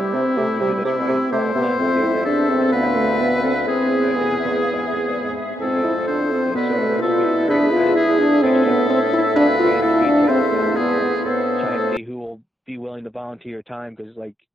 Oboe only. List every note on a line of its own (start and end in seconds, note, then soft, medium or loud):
0.00 0.83 E4 medium
0.85 1.31 E4 medium
1.32 2.24 C5 medium
2.25 2.71 A4 medium
2.73 3.66 B4 medium
3.68 5.32 G#4 medium
5.60 6.04 A4 soft
6.08 6.54 C5 medium
6.56 7.01 B4 medium
7.02 7.48 A4 medium
7.50 7.95 B4 medium
7.96 8.42 G#4 medium
8.43 9.34 A4 medium
9.36 9.81 B4 medium
9.82 10.30 A4 medium
10.28 10.78 C5 medium
10.76 11.24 G#4 medium
11.25 11.97 A4 medium